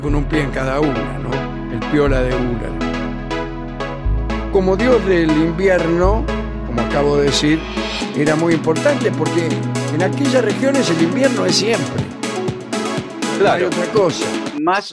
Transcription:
Already playing: G#3
0.08 E1 C#3 B3 E4
0.33 B3 E4 G#4 C#5
0.83 B3 E4 G#4 E5
0.95 B3 E4 G#4 C#5
1.32 B3 E4 G#4 B4
1.82 B3 E4 G#4 C#5
2.07 E1
2.31 B3 E4 G#4 C#5
2.81 B3 E4 G#4 E5
2.94 B3 E4 G#4 C#5
3.31 B3 E4 G#4 B4
3.80 B3 E4 G#4 C#5
4.05 A1 G#3 A3 E4
4.30 A3 E4 G#4 C#5
4.79 A3 E4 G#4 E5
4.92 A3 E4 G#4 C#5
5.29 A3 E4 G#4 B4
5.78 A3 E4 G#4 C#5
6.03 A1 F#4
6.28 A3 E4 G#4 C#5
6.78 A3 E4 G#4 E5
6.90 A3 E4 G#4 C#5
7.03 reverse cymbal
7.27 A3 E4 G#4 B4
7.77 A3 E4 G#4 C#5
8.02 B2 G#3 C#4 E4 G#4, snare, closed hi-hat, riser
8.14 B3, closed hi-hat
8.26 B3 E4 G#4 C#5, open hi-hat
8.39 E4, closed hi-hat
8.51 B3, snare, closed hi-hat
8.64 B3, closed hi-hat
8.76 B3 E4 G#4 E5, open hi-hat
8.89 B3 E4 G#4 C#5, closed hi-hat
9.01 B3, snare, closed hi-hat
9.13 C#4, closed hi-hat
9.26 B3 E4 G#4 B4, open hi-hat
9.38 B3, closed hi-hat
9.50 G#4, snare, closed hi-hat
9.63 B3, closed hi-hat
9.75 B3 E4 G#4 C#5, open hi-hat
9.88 B3, closed hi-hat
10.00 F#4 G#4, snare, closed hi-hat
10.13 B3, closed hi-hat
10.25 B3 E4 G#4 C#5, open hi-hat
10.37 E4, closed hi-hat
10.50 B3, snare, closed hi-hat
10.62 B3, closed hi-hat
10.74 B3 E4 G#4 E5, open hi-hat
10.87 B3 E4 G#4 C#5, closed hi-hat
10.99 B3, snare, closed hi-hat
11.12 C#4, closed hi-hat
11.24 B3 E4 G#4 B4, open hi-hat
11.37 B3, closed hi-hat
11.49 G#4, snare, closed hi-hat
11.61 B3, closed hi-hat
11.74 B3 E4 G#4 C#5, open hi-hat
11.86 B3, closed hi-hat
11.98 A2 E4 A4, kick, snare, closed hi-hat
12.11 A3, closed hi-hat
12.23 A3 E4 G#4 C#5, snare, open hi-hat
12.36 F#4, closed hi-hat
12.48 A3, kick, snare, closed hi-hat
12.61 A3, closed hi-hat
12.73 A3 E4 G#4 E5, snare, open hi-hat
12.85 A3 E4 F#4 G#4 C#5, closed hi-hat
12.97 A3, kick, snare, closed hi-hat
13.10 E4, closed hi-hat
13.22 A3 E4 G#4 B4, snare, open hi-hat
13.35 A3, closed hi-hat
13.47 A4, kick, snare, closed hi-hat
13.60 A3, closed hi-hat
13.72 A3 E4 G#4 C#5, snare, open hi-hat
13.84 A3, closed hi-hat
13.97 G#4, kick, snare, closed hi-hat
14.09 A3, snare, closed hi-hat
14.21 A3 E4 G#4 C#5, snare, open hi-hat
14.34 E4, snare, closed hi-hat
14.46 A3, kick, snare, closed hi-hat

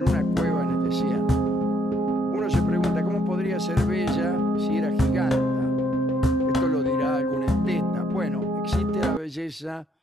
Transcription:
0.07 F3 G#3, cajon bass
0.37 G#4, cajon slap
0.68 C4, cajon slap
0.86 G#4
0.99 G#3, cajon slap
1.16 G#4
1.29 C4, cajon bass
1.46 G#4, cajon slap
1.61 G#3
1.91 G#4, cajon slap
2.08 C4
2.39 G#4
2.53 F3 G#3, cajon bass
2.69 G#4
2.84 cajon slap
3.15 G#3, cajon slap
3.46 G#4
3.77 G#3, cajon bass
3.93 G#4, cajon slap
4.07 C4, cajon slap
4.24 G#4
4.39 G#3, cajon slap
4.55 G#4
4.70 G#3
4.99 C3 C4, cajon bass
5.31 C5, cajon slap
5.62 C4, cajon slap
5.78 C5
5.93 C4, cajon slap
6.09 C5
6.23 C4, cajon bass
6.39 C5, cajon slap
6.55 C4, cajon slap
6.86 C5, cajon slap
7.02 C4
7.33 G#4
7.47 F3 G#3, cajon bass, cajon slap
7.65 G#4
8.10 G#3, cajon slap
8.27 cajon slap
8.42 G#4, cajon slap
8.73 G#3, cajon bass, cajon slap
8.89 G#4
9.03 C4, cajon slap

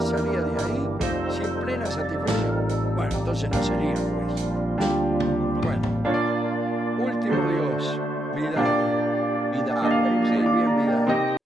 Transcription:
Already playing: E2 C3 E3 A#3 D4 E4 G4 A#4 C5
0.17 closed hi-hat
0.59 G1, closed hi-hat
0.99 F1 G3 A3 C4 D#4 F4 A4 C5, kick, closed hi-hat
1.04 C5
1.44 closed hi-hat
1.78 C#5
1.85 D5, closed hi-hat
2.25 A1 A3 D#4 F4 A4, snare, closed hi-hat
2.30 A#4
2.69 A4, closed hi-hat
3.11 A1 G4, kick, closed hi-hat
3.51 A#1 A#2 G3 C4 D4 F4 A#4, kick, closed hi-hat
3.96 closed hi-hat
4.37 closed hi-hat
4.78 D2 G3 D4 F4 G4, snare
5.20 high tom
5.63 A1, mid tom
5.83 floor tom
6.05 A#2 A#3 D4 F4 C#5 D5
6.14 D5
7.30 D3 A3 D4 F#4 C5
8.56 A#2 A#3 D4 G4 C5 D5
8.65 D5
9.82 A#3 D4 G4 D#5
9.91 F5
10.46 F5 D6
10.67 D5 A#5
10.87 A#4 G5
11.07 C3 C4 D#4 G4 D#5

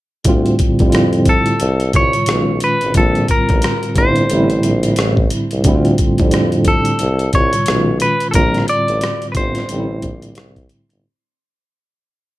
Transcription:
0.25 D2 A2 D3 G3 C4, kick, closed hi-hat
0.29 F4
0.46 closed hi-hat
0.59 kick, closed hi-hat
0.79 F2 A2 D3 G3 C4, kick, closed hi-hat
0.83 E4
0.89 F4, closed hi-hat
0.95 cross-stick
1.13 closed hi-hat
1.25 A4, kick, closed hi-hat
1.46 closed hi-hat
1.60 C2, closed hi-hat
1.80 closed hi-hat
1.93 C2 A2 C3 D3 G3 C#5, kick, closed hi-hat
1.97 F4
2.13 closed hi-hat
2.26 B1 A#2 D#3 G#3 C#4, cross-stick, closed hi-hat
2.31 F4
2.48 B1
2.60 B4, closed hi-hat
2.81 G#1, closed hi-hat
2.94 A#1 A2 D3 G3 C4 A4, kick, closed hi-hat
2.98 F4
3.15 closed hi-hat
3.28 A#4, kick, closed hi-hat
3.49 A1, kick, closed hi-hat
3.62 cross-stick, closed hi-hat
3.83 closed hi-hat
3.96 G1 A2 D3 G3 C4 C5, kick, closed hi-hat
4.00 E4
4.16 closed hi-hat
4.30 A1 A2 D3 G3 C4, closed hi-hat
4.34 E4
4.50 closed hi-hat
4.63 A#1, closed hi-hat
4.83 closed hi-hat
4.96 A1, cross-stick, closed hi-hat
5.17 kick
5.30 closed hi-hat
5.51 C2, closed hi-hat
5.64 D2 A2 D3 G3 C4, kick, closed hi-hat
5.68 E4
5.75 F4
5.85 closed hi-hat
5.98 kick, closed hi-hat
6.18 F2 A2 D3 G3 C4, kick, closed hi-hat
6.23 D4
6.31 cross-stick, closed hi-hat
6.52 closed hi-hat
6.65 A4, kick, closed hi-hat
6.85 closed hi-hat
6.99 C2, closed hi-hat
7.19 closed hi-hat
7.33 C2 A2 C3 D3 G3 C#5, kick, closed hi-hat
7.37 F4
7.53 closed hi-hat
7.66 B1 A#2 C#3 G#3 C#4, cross-stick, closed hi-hat
7.71 D#3 F4
8.00 B4, closed hi-hat
8.20 closed hi-hat
8.31 A#1 A2 D3 A4, kick, closed hi-hat
8.35 G3 C4 F4 A#4
8.54 cross-stick, closed hi-hat
8.68 D5, closed hi-hat
8.88 A1, closed hi-hat
9.01 cross-stick, closed hi-hat
9.22 closed hi-hat
9.32 G1 A2 B4, kick, closed hi-hat
9.36 D3 G3 C4 F4 C5
9.55 cross-stick, closed hi-hat
9.69 A1 A2 D3 G3 C4, closed hi-hat
9.73 D#4
9.79 E4
10.02 A#1, kick, closed hi-hat
10.22 closed hi-hat
10.35 C2, cross-stick, closed hi-hat
10.56 kick, closed hi-hat
10.69 closed hi-hat
10.90 G1, closed hi-hat

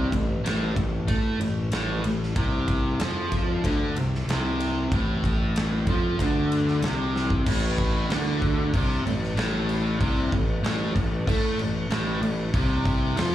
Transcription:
Already playing: C3
0.12 A1 A2, kick, ride
0.44 A1 A2, snare, ride
0.76 A1 A2, kick, ride
1.08 A2 A3, kick, ride
1.40 A1 A2, ride
1.72 A1 A2, snare, ride
2.04 A1 A2, ride
2.23 snare
2.36 C2 C3, kick, ride
2.68 kick, ride
3.00 F2 F3, snare, ride
3.32 kick, ride
3.64 D2 D3, kick, ride
3.95 C2 C3, ride
4.15 snare
4.27 C2 C3, snare, ride
4.60 ride
4.92 A1 A2, kick, ride
5.24 kick, ride
5.56 snare, ride
5.87 F2 F3, kick, ride
6.19 D2 D3, kick, ride
6.52 ride
6.68 snare
6.82 C2 C3, snare, ride
7.16 snare
7.30 kick
7.46 A1 A2, kick, crash
7.78 kick, crash
8.10 D2 D3, snare, crash
8.42 kick, crash
8.74 C2 C3, kick, crash
9.05 A1 A2, crash
9.24 snare
9.36 A1 A2, snare, crash
9.69 crash
10.00 C2 C3, kick, crash
10.32 A1 A2, kick, crash
10.63 A1 A2, snare, crash
10.95 A1 A2, kick, crash
11.27 A2 A3, kick, crash
11.58 A1 A2, crash
11.90 A1 A2, snare, crash
12.22 A1 A2, crash
12.54 C2 C3, kick, crash
12.85 kick, crash
13.17 F2 F3, snare, crash

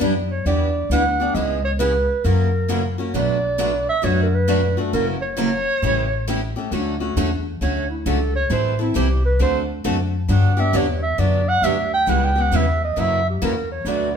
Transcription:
0.00 F#2 E3 G3 B3 D4 E4 G4 B4
0.31 C#5
0.45 E2 E3 G3 B3 D4 E4 G4 B4 D5
0.89 D2 E3 G3 B3 D4 E4 G4 B4 F#5
1.20 B3 D4 G4
1.34 C#2 C#3 E3 G#3 B3 C#4 E4 G#4 D#5
1.65 C#5
1.79 C#3 E3 G#3 B3 C#4 E4 G#4 B4
2.24 F#2 C#3 E3 F#3 A#3 C#4 E4 F#4 A#4
2.68 C#3 E3 F#3 A#3 C#4 E4 F#4 A#4
2.98 A#3 C#4 F#4
3.14 B1 B2 F#3 A3 D4 F#4 B4 D5
3.58 B2 F#3 A3 D4 F#4 B4
3.89 E5
4.03 F#2 B2 F#3 A3 D4 F#4 B4 C#5
4.23 A#4
4.34 B4
4.48 B2 F#3 A3 D4 F#4 B4
4.77 A3 D4 F#4
4.93 F#1 C#3 E3 F#3 A#3 C#4 E4 F#4 A#4
5.22 C#5
5.37 C#3 E3 F#3 A#3 C#4 E4 F#4 A#4
5.82 A1 C#3 E3 G3 A3 C#4 E4 G4 A4
6.28 C#3 E3 G3 A3 C#4 E4 G4 A4
6.56 A3 C#4 G4
6.71 D2 D3 F#3 A3 C#4 F#4 A4
7.00 A3 C#4 F#4
7.16 E2 D3 F#3 A3 C#4 F#4 A4
7.61 D2 D3 F#3 A3 C#4 F#4 A4 C#5
7.90 E4
8.05 C#2 D3 F#3 A3 C#4 F#4 A4
8.36 C#5
8.50 A1 E3 G3 C4 E4 A4 C5
8.79 C4 E4 A4
8.94 C2 E3 G3 C4 E4 G4 A4
9.25 B4
9.40 D2 D3 A3 C4 F#4 A4 C5
9.84 F#2 D3 A3 C4 F#4 A4
10.28 G2 D3 F#3 B3 D4 G4 F#5
10.57 B3 D4 G4 E5
10.73 E2 D3 F#3 B3 D4 G4 C#5
11.03 E5
11.18 F#2 D3 F#3 B3 D4 G4 D5
11.48 F#5
11.62 D2 D3 F#3 B3 D4 G4 E5
11.94 G5
12.07 C#2 C#3 E3 G3 B3 C#4 E4 G4 B4 F#5
12.24 G5
12.36 B3 C#4 G4
12.41 F#5
12.52 E2 C#3 E3 G3 B3 C#4 E4 G4 B4 E5
12.84 D#5
12.96 F#2 C#3 E3 F#3 A#3 C#4 E4 F#4 A#4 E5
13.30 G4
13.42 E2 C#3 E3 F#3 A#3 C#4 E4 F#4 A#4
13.72 C#5
13.85 D2 B2 F#3 A3 D4 F#4 B4 D5

